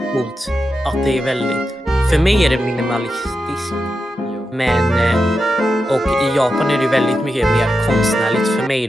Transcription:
0.00 hollow-body jazz guitar G#3 C4 D#4 F4, violin C5, accordion D#5
0.47 upright bass C#2, violin G#4, accordion C#5
0.71 violin C5, accordion D#5
0.93 hollow-body jazz guitar G#3 C#4 F4 G#4, violin G#4, accordion C#5
1.18 violin C#5, accordion F5
1.40 hollow-body jazz guitar G#3 C#4 F4 G#4, violin C#5, accordion F5
1.86 upright bass C2, violin G4, accordion A#4
2.08 violin G#4, accordion C5
2.31 hollow-body jazz guitar A#3 C4 E4 G4, violin G4, accordion A#4
2.55 violin G#4, accordion C5
2.77 hollow-body jazz guitar A#3 C4 E4 G4, violin G4, accordion C5
3.08 violin G4, accordion A#4
3.24 upright bass F2, violin F4, accordion G#4
3.71 hollow-body jazz guitar G#3 C4 F4 G#4
4.18 hollow-body jazz guitar G#3 C4 F4 G#4
4.66 upright bass F2, accordion A4 C5
4.89 accordion A#4 D5
5.12 hollow-body jazz guitar A3 C4 E4 F4, accordion C5 E5
5.37 accordion A#4 D5
5.58 hollow-body jazz guitar A3 C4 E4 F4, accordion A4 C5
5.82 accordion F4 A4
6.04 upright bass E2, accordion G#4 C#5
6.26 accordion G#4 B4
6.49 hollow-body jazz guitar G#3 B3 D4 E4, accordion E4 G#4
6.97 hollow-body jazz guitar G#3 B3 D4 E4
7.41 upright bass A1, accordion A4 C5
7.66 accordion A#4 D5
7.88 hollow-body jazz guitar G3 A3 C4 E4, accordion C5 E5
8.12 accordion A#4 D5
8.33 hollow-body jazz guitar G3 A3 C4 E4, accordion A4 C5
8.58 accordion G4 A#4

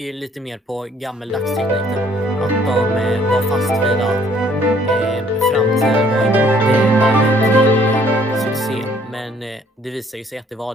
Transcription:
1.30 cello G2, string section B3 A4, marimba A4, alto flute B4
1.43 pipe organ D4
1.56 grand piano E4, alto flute B4, marimba E5, flute G5
1.69 grand piano B4, marimba D5
1.83 pipe organ B3, alto flute B4
1.96 grand piano G4, marimba E5
2.11 alto flute B4
2.23 pipe organ B3
2.36 pipe organ D3, alto flute B4
2.49 pipe organ A3, grand piano D4, marimba B4
2.62 pipe organ B3, alto flute B4
2.75 grand piano B4, marimba E5, flute B5
2.89 grand piano E4
2.94 alto flute B4
3.16 marimba A4
3.21 alto flute B4
3.29 marimba B4, flute B5
3.42 marimba A4
3.49 alto flute B4
3.55 pipe organ D4
3.69 grand piano E4, marimba E5, flute G5
3.76 alto flute B4
3.82 grand piano B4, marimba D5
3.95 pipe organ B3
4.04 alto flute B4
4.08 grand piano G4, marimba E5
4.31 alto flute B4
4.35 pipe organ B3
4.49 pipe organ D3
4.58 pipe organ A3, grand piano D4, alto flute B4, marimba B4
4.75 pipe organ B3
4.86 alto flute B4, grand piano B4, marimba E5, flute B5
5.01 grand piano E4
5.14 alto flute B4
5.28 marimba A4
5.41 marimba B4, flute B5
5.54 cello A2, string section C4 G4, marimba A4, alto flute C5
5.68 pipe organ C4
5.81 pipe organ A3, grand piano D4, alto flute C5, marimba E5, flute G5
5.94 grand piano A4, marimba D5
6.08 pipe organ A3, alto flute C5
6.21 pipe organ G3, grand piano E4, marimba E5
6.34 pipe organ D3, grand piano G4, alto flute C5, marimba D5
6.47 pipe organ A3, flute A5
6.60 pipe organ C3, marimba G4, grand piano A4, alto flute C5
6.74 pipe organ G3, grand piano C4, marimba C5
6.87 pipe organ A3, alto flute C5
7.00 grand piano A4, marimba E5, flute C6
7.14 pipe organ D3, grand piano D4, marimba G5, flute D6
7.19 alto flute C5
7.40 pipe organ G3, marimba A4, flute E5
7.47 alto flute C5
7.54 grand piano C4, marimba C5, flute C6
7.67 marimba A4
7.75 alto flute C5
7.80 pipe organ C4
7.93 pipe organ A3, grand piano D4, marimba E5, flute G5
8.02 alto flute C5
8.07 grand piano A4, marimba D5
8.21 pipe organ A3
8.29 alto flute C5
8.33 pipe organ G3, grand piano E4, marimba E5
8.46 pipe organ D3, grand piano G4, marimba D5
8.56 alto flute C5, flute A5
8.61 pipe organ A3
8.73 pipe organ C3, marimba G4, grand piano A4
8.84 pipe organ G3, grand piano C4, alto flute C5, marimba C5
9.00 pipe organ A3
9.11 grand piano A4, alto flute C5, marimba E5, flute C6
9.26 pipe organ D3, grand piano D4, marimba G5, flute D6
9.39 alto flute C5
9.53 pipe organ G3, marimba A4, flute E5
9.66 grand piano C4, marimba C5, flute C6

